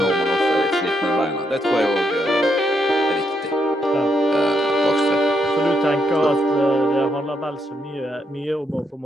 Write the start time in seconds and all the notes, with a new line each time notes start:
Already playing: A#4
0.10 G4
0.26 G4
0.40 D#4 G4 C5
0.72 F4
0.87 G4
1.02 D#4 G4 C5
1.64 D4 F4 A#4
1.81 G4
1.96 G4
2.11 A#4
2.27 D4 F4 A#4 D5
2.42 C5
2.59 G4
2.89 D#4 G4 A#4
3.51 D#4 G4 A#4
3.82 D4 G4 A#4